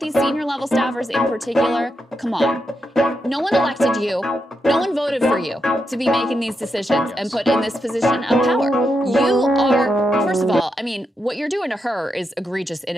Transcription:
0.02 muted hollow-body jazz guitar stroke soft
0.15 0.31 B3 medium
0.15 0.30 E4 medium
0.15 0.29 G#4 medium
0.15 0.29 C#5 loud
0.30 muted hollow-body jazz guitar stroke medium
0.58 muted hollow-body jazz guitar stroke soft
0.71 0.92 B3 medium
0.71 0.86 E4 medium
0.71 0.86 G#4 medium
0.71 0.85 C#5 medium
0.86 muted hollow-body jazz guitar stroke medium
1.00 muted hollow-body jazz guitar stroke soft
1.14 1.26 B3 medium
1.14 1.27 E4 medium
1.14 1.27 G#4 medium
1.14 1.28 C#5 medium
1.27 muted hollow-body jazz guitar stroke soft
1.42 muted hollow-body jazz guitar stroke soft
1.55 1.81 B3 medium
1.55 1.82 E4 medium
1.55 1.82 G#4 medium
1.55 1.82 C#5 medium
1.99 muted hollow-body jazz guitar stroke soft
2.11 muted hollow-body jazz guitar stroke soft
2.26 muted hollow-body jazz guitar stroke soft
2.40 2.56 B3 medium
2.40 2.55 E4 medium
2.40 2.55 G#4 medium
2.40 2.54 C#5 medium
2.55 muted hollow-body jazz guitar stroke soft
2.68 muted hollow-body jazz guitar stroke soft
2.83 muted hollow-body jazz guitar stroke soft
2.96 3.12 B3 medium
2.96 3.11 E4 medium
2.96 3.10 G#4 medium
2.96 3.09 C#5 loud
3.10 muted hollow-body jazz guitar stroke medium
3.24 muted hollow-body jazz guitar stroke soft
3.39 muted hollow-body jazz guitar stroke medium
3.51 3.68 B3 medium
3.51 3.67 E4 loud
3.51 3.66 G#4 loud
3.51 3.65 C#5 loud
3.66 muted hollow-body jazz guitar stroke medium
3.80 3.96 B3 medium
3.80 3.97 E4 medium
3.80 3.97 G#4 medium
3.80 3.97 C#5 medium
4.08 muted hollow-body jazz guitar stroke soft
4.23 4.36 B3 soft
4.23 4.35 E4 medium
4.23 4.35 G#4 soft
4.23 4.35 C#5 medium
4.51 muted hollow-body jazz guitar stroke soft
4.65 4.81 B3 medium
4.65 4.80 E4 loud
4.65 4.79 G#4 loud
4.65 4.78 C#5 medium
4.79 muted hollow-body jazz guitar stroke soft
5.08 muted hollow-body jazz guitar stroke medium
5.21 5.42 B3 medium
5.21 5.36 E4 medium
5.21 5.36 G#4 medium
5.21 5.35 C#5 medium
5.36 muted hollow-body jazz guitar stroke soft
5.50 muted hollow-body jazz guitar stroke soft
5.64 5.76 B3 medium
5.64 5.76 E4 medium
5.64 5.77 G#4 medium
5.64 5.77 C#5 medium
5.77 muted hollow-body jazz guitar stroke soft
5.93 muted hollow-body jazz guitar stroke soft
6.06 6.32 B3 medium
6.06 6.32 E4 medium
6.06 6.32 G#4 medium
6.06 6.33 C#5 medium
6.48 muted hollow-body jazz guitar stroke soft
6.62 muted hollow-body jazz guitar stroke medium
6.77 muted hollow-body jazz guitar stroke soft
6.90 7.06 B3 medium
6.90 7.05 E4 medium
6.90 7.04 G#4 medium
6.90 7.04 C#5 medium
7.05 muted hollow-body jazz guitar stroke soft
7.33 muted hollow-body jazz guitar stroke soft
7.46 7.62 B3 medium
7.46 7.61 E4 medium
7.46 7.61 G#4 loud
7.46 7.60 C#5 medium
7.61 muted hollow-body jazz guitar stroke soft
7.74 muted hollow-body jazz guitar stroke soft
7.89 muted hollow-body jazz guitar stroke soft
8.02 8.18 B3 loud
8.02 8.17 E4 loud
8.02 8.17 G#4 medium
8.02 8.16 C#5 loud
8.17 muted hollow-body jazz guitar stroke soft
8.30 8.51 B3 medium
8.30 8.59 B3 loud
8.30 8.51 E4 medium
8.30 8.51 G#4 medium
8.30 8.52 C#5 medium
8.58 8.75 C#4 medium
8.58 muted hollow-body jazz guitar stroke soft
8.72 8.86 B3 loud
8.72 8.85 B3 soft
8.72 8.85 E4 soft
8.72 8.85 G#4 medium
8.72 8.84 C#5 medium
8.87 9.09 C#4 medium
9.01 muted hollow-body jazz guitar stroke soft
9.08 9.16 A#3 medium
9.14 9.30 B3 medium
9.14 9.44 B3 loud
9.14 9.29 E4 medium
9.14 9.28 G#4 medium
9.14 9.27 C#5 medium
9.28 muted hollow-body jazz guitar stroke soft
9.42 9.72 C#4 loud
9.57 muted hollow-body jazz guitar stroke soft
9.70 9.86 B3 medium
9.70 9.85 B3 loud
9.70 9.85 E4 medium
9.70 9.85 G#4 medium
9.70 9.84 C#5 medium
9.85 10.28 G#3 loud
9.85 muted hollow-body jazz guitar stroke soft
9.98 muted hollow-body jazz guitar stroke soft
10.12 10.24 B3 medium
10.12 10.25 E4 medium
10.12 10.25 G#4 medium
10.12 10.26 C#5 medium
10.26 10.56 F#3 loud
10.26 muted hollow-body jazz guitar stroke medium
10.41 muted hollow-body jazz guitar stroke soft
10.53 10.60 E3 loud
10.53 10.60 B3 medium
10.53 10.60 E4 medium
10.53 10.60 G#4 medium
10.53 10.60 C#5 medium

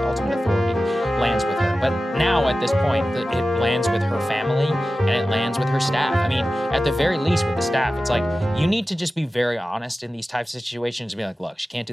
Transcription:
0.00 0.25 C2 loud
0.00 0.19 A#3 loud
0.00 0.18 F4 medium
0.07 darbuka tek soft
0.16 0.40 F3 medium
0.16 0.40 G#3 medium
0.16 0.25 C4 medium
0.16 0.40 C4 medium
0.16 0.41 F4 medium
0.16 0.41 G#4 medium
0.16 0.26 G#4 medium
0.16 darbuka tek medium
0.26 0.34 C#4 medium
0.26 0.33 A#4 medium
0.32 0.47 C4 loud
0.32 0.46 G#4 medium
0.45 0.82 F2 loud
0.45 0.71 A#3 medium
0.45 0.73 F4 loud
0.45 darbuka dum loud
0.73 0.97 F3 medium
0.73 0.97 G#3 medium
0.73 1.03 A#3 loud
0.73 0.97 C4 medium
0.73 0.97 F4 medium
0.73 1.01 G4 loud
0.73 0.98 G#4 medium
0.73 darbuka tek medium
1.00 1.60 C4 loud
1.00 1.56 G#4 loud
1.00 darbuka tek medium
1.05 1.39 C2 medium
1.19 darbuka tek soft
1.32 1.54 F3 medium
1.32 1.54 G#3 medium
1.32 1.54 C4 medium
1.32 1.55 F4 medium
1.32 1.55 G#4 medium
1.32 darbuka tek medium
1.56 1.74 F4 loud
1.56 1.73 C5 loud
1.56 darbuka dum medium
1.62 1.95 F2 loud
1.72 1.87 C#4 medium
1.72 1.86 A#4 medium
1.84 2.16 C4 loud
1.84 2.13 G#4 medium
1.88 2.11 F3 medium
1.88 2.11 G#3 medium
1.88 2.11 C4 medium
1.88 2.11 F4 medium
1.88 2.12 G#4 medium
1.88 darbuka tek medium
2.11 2.43 A#3 loud
2.11 2.41 F4 loud
2.17 2.51 C2 loud
2.17 darbuka tek medium
2.40 2.69 C4 loud
2.40 2.69 G#4 medium
2.44 2.67 F3 medium
2.44 2.68 G#3 medium
2.44 2.68 C4 medium
2.44 2.68 F4 medium
2.44 2.68 G#4 medium
2.44 darbuka tek medium
2.67 3.00 C#4 loud
2.67 2.98 G#4 loud
2.73 3.09 F2 loud
2.73 darbuka dum loud
2.88 darbuka tek soft
2.98 3.24 F3 medium
2.98 3.29 C4 loud
2.98 3.27 G#4 medium
2.98 darbuka tek medium
3.03 3.24 G#3 medium
3.03 3.24 C4 medium
3.03 3.25 F4 medium
3.03 3.25 G#4 medium
3.18 darbuka tek soft
3.26 3.87 A#3 loud
3.26 3.82 F4 loud
3.30 3.66 F2 loud
3.30 darbuka tek medium
3.46 darbuka tek soft
3.58 3.80 F3 medium
3.58 3.81 G#3 medium
3.58 3.81 C4 medium
3.58 3.81 F4 medium
3.58 3.82 G#4 medium
3.58 darbuka tek medium
3.84 4.01 F4 loud
3.84 3.99 C#5 medium
3.84 darbuka dum loud
3.88 4.22 G2 loud
4.00 4.15 C#4 medium
4.00 4.10 A#4 medium
4.11 4.44 C4 loud
4.11 4.38 G#4 medium
4.11 darbuka tek medium
4.15 4.37 C#3 medium
4.15 4.38 G3 medium
4.15 4.38 A#3 medium
4.15 4.38 C#4 medium
4.15 4.38 G4 medium
4.39 4.71 A#3 loud
4.39 4.67 G4 medium
4.45 4.79 C#3 medium
4.45 darbuka tek medium
4.58 darbuka tek soft
4.68 4.94 C#3 medium
4.68 5.00 C4 loud
4.68 4.96 G#4 medium
4.68 darbuka tek medium
4.72 4.94 G3 medium
4.72 4.94 A#3 medium
4.72 4.95 C#4 medium
4.72 4.95 G4 medium
4.97 5.24 A#3 medium
4.97 5.25 G4 loud
4.97 darbuka dum loud
5.01 5.35 G2 loud
5.26 5.51 C#3 medium
5.26 5.57 A#3 loud
5.26 5.54 G4 medium
5.26 darbuka tek medium
5.30 5.51 G3 medium
5.30 5.51 A#3 medium
5.30 5.51 C#4 medium
5.30 5.52 G4 medium
5.54 5.91 C#3 loud
5.54 6.14 C4 loud
5.54 6.09 G4 medium
5.54 darbuka tek medium
5.72 darbuka tek soft
5.85 6.08 C#3 medium
5.85 6.08 G3 medium
5.85 6.08 A#3 medium
5.85 6.08 C#4 medium
5.85 6.09 G4 medium
5.85 darbuka tek medium
6.10 6.48 F2 loud
6.10 6.26 F4 loud
6.10 6.28 C5 loud
6.10 darbuka dum loud
6.26 6.41 C#4 medium
6.26 6.41 A#4 medium
6.39 6.70 C4 loud
6.39 6.69 G#4 medium
6.39 darbuka tek medium
6.43 6.65 C3 medium
6.43 6.65 F3 medium
6.43 6.65 G#3 medium
6.43 6.66 C4 medium
6.43 6.66 F4 medium
6.69 7.05 C2 loud
6.69 6.99 A#3 loud
6.69 6.98 F4 medium
6.69 darbuka tek medium
6.87 darbuka tek soft
6.97 7.21 C3 medium
6.97 7.21 F3 medium
6.97 7.21 G#3 medium
6.97 7.24 C4 medium
6.97 7.21 C4 medium
6.97 7.26 G#4 medium
6.97 darbuka tek medium
7.01 7.22 F4 medium
7.25 7.62 F2 loud
7.25 7.56 C4 medium
7.25 7.54 G#4 loud
7.25 darbuka dum loud
7.42 darbuka tek soft
7.55 7.78 C3 medium
7.55 7.78 F3 medium
7.55 7.78 G#3 medium
7.55 7.82 A#3 medium
7.55 7.78 C4 medium
7.55 7.78 F4 medium
7.55 7.82 G4 medium
7.55 darbuka tek medium
7.83 8.10 C2 medium
7.83 8.38 G#3 medium
7.83 8.26 F4 medium
7.83 darbuka tek medium
8.12 8.38 E2 medium
8.12 8.34 C3 medium
8.12 8.34 F3 medium
8.12 8.35 G#3 medium
8.12 8.35 C4 medium
8.12 8.35 F4 medium
8.12 darbuka tek medium
8.40 8.67 F1 loud
8.40 8.67 F3 medium
8.40 8.68 F3 medium
8.40 8.67 G#3 medium
8.40 8.67 C4 medium
8.40 8.68 C4 medium
8.40 8.68 F4 medium
8.40 darbuka dum loud

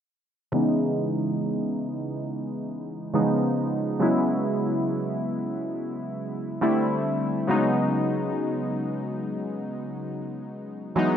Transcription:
0.52 3.10 C#3 medium
0.52 3.10 E3 medium
0.52 3.10 G#3 medium
0.52 3.11 B3 medium
0.52 3.11 D#4 medium
3.13 3.98 C#3 medium
3.13 3.21 E3 medium
3.13 4.00 G#3 medium
3.13 4.00 B3 medium
3.13 4.02 D#4 medium
3.20 4.04 F3 medium
3.99 6.57 C#3 medium
3.99 6.58 F#3 medium
3.99 6.58 G#3 medium
3.99 6.58 B3 medium
3.99 6.59 E4 medium
6.61 7.49 D3 medium
6.61 7.49 G3 medium
6.61 7.49 A3 medium
6.61 7.49 C4 medium
6.61 7.49 E4 medium
7.47 10.92 C#3 medium
7.47 10.93 F#3 medium
7.47 10.93 G#3 medium
7.47 10.93 B3 medium
7.47 10.94 D#4 medium
10.96 11.17 E3 medium
10.96 11.17 F#3 medium
10.96 11.17 G#3 medium
10.96 11.17 B3 medium
10.96 11.17 D#4 medium

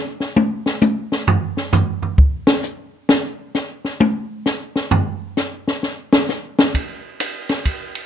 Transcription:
0.20 snare soft
0.36 high tom medium
0.66 snare soft
0.81 hi-hat pedal medium
0.81 high tom medium
1.12 snare soft
1.27 floor tom medium
1.57 snare soft
1.73 floor tom loud
1.73 hi-hat pedal medium
2.02 floor tom soft
2.18 kick medium
2.47 snare medium
2.63 hi-hat pedal medium
3.09 snare medium
3.55 snare soft
3.55 hi-hat pedal medium
3.85 snare soft
4.00 high tom medium
4.46 snare soft
4.46 hi-hat pedal medium
4.76 snare soft
4.91 floor tom loud
5.37 snare soft
5.37 hi-hat pedal medium
5.68 snare soft
5.83 snare soft
6.13 snare loud
6.29 snare soft
6.29 hi-hat pedal medium
6.59 snare medium
6.74 kick soft
6.74 ride medium
7.20 hi-hat pedal medium
7.20 ride medium
7.49 snare soft
7.49 ride soft
7.65 kick soft
7.65 ride medium
7.95 ride soft

